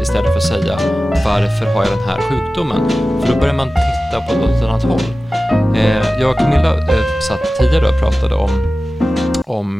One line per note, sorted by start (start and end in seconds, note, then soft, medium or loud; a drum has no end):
0.00 0.23 B1 medium
0.00 0.11 C#5 loud
0.09 0.25 B4 medium
0.25 1.28 E2 medium
0.25 0.75 C#5 medium
0.25 mid tom soft
0.44 high tom soft
0.62 high tom medium
0.77 1.12 D3 medium
0.77 1.12 F#3 medium
0.77 1.13 G#3 medium
0.77 1.13 C#4 medium
0.77 1.12 D5 medium
0.77 snare medium
0.77 hi-hat pedal medium
1.12 1.17 E5 medium
1.12 kick medium
1.12 crash medium
1.29 1.80 A1 medium
1.29 1.68 D#5 medium
1.29 brush sweep soft
1.29 kick soft
1.65 1.84 C#5 medium
1.82 2.33 A#1 medium
1.82 2.17 B4 medium
1.82 snare medium
1.82 hi-hat pedal medium
2.18 3.20 A4 medium
2.18 snare soft
2.36 3.38 E1 medium
2.36 brush sweep soft
2.36 kick soft
2.73 3.22 C#3 medium
2.73 3.22 E3 medium
2.73 3.22 A3 medium
2.73 3.22 B3 medium
2.88 snare medium
2.88 hi-hat pedal medium
3.22 3.40 C#3 medium
3.22 3.40 F3 medium
3.22 3.41 G3 medium
3.22 3.40 C4 medium
3.22 3.39 E5 medium
3.22 snare soft
3.40 4.42 D#2 medium
3.40 3.74 D#5 medium
3.40 brush sweep soft
3.40 kick soft
3.75 4.31 F5 loud
3.75 kick medium
3.75 ride medium
3.93 hi-hat pedal medium
4.10 snare soft
4.28 4.45 C#3 medium
4.28 4.46 F3 medium
4.28 4.46 G3 medium
4.28 4.46 C4 medium
4.28 5.37 C#5 medium
4.28 snare soft
4.45 5.47 A#1 medium
4.45 brush sweep soft
4.45 kick soft
4.83 4.97 C#3 medium
4.83 4.97 F3 medium
4.83 4.98 G3 medium
4.83 4.98 C4 medium
4.97 snare medium
4.97 hi-hat pedal soft
5.32 5.49 F5 loud
5.32 snare soft
5.49 6.51 G#1 medium
5.49 5.83 D#3 medium
5.49 5.84 F3 medium
5.49 5.84 A#3 medium
5.49 5.84 C4 medium
5.49 5.57 D#5 loud
5.49 brush sweep soft
5.49 kick soft
5.84 6.01 C5 medium
6.01 6.35 D#5 loud
6.01 snare medium
6.01 hi-hat pedal soft
6.37 6.54 D#3 medium
6.37 6.55 F3 medium
6.37 6.54 A#3 medium
6.37 6.55 D#4 medium
6.37 6.55 F5 medium
6.37 snare soft
6.52 7.40 D#2 medium
6.52 6.91 D#5 medium
6.52 brush sweep soft
6.52 kick soft
6.89 7.39 C5 loud
6.89 kick medium
6.89 ride medium
7.07 hi-hat pedal medium
7.41 7.60 C#5 medium
7.41 muted upright bass stroke soft
7.41 snare soft
7.59 8.61 C2 medium
7.59 8.51 C5 medium
7.59 brush sweep soft
7.59 kick soft
8.11 snare medium
8.11 hi-hat pedal soft
8.47 9.13 A#4 medium
8.47 snare soft
8.64 9.42 D#2 medium
8.64 brush sweep soft
8.64 kick soft
9.00 9.42 D#3 medium
9.00 9.42 F3 medium
9.00 9.42 A#3 medium
9.00 9.42 C4 medium
9.16 snare medium
9.16 hi-hat pedal medium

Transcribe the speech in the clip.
istället mm. för att säga varför har jag den här sjukdomen? För då börjar man titta på åt ett annat håll. Eh, jag och Camilla eh, satt tidigare och pratade om, om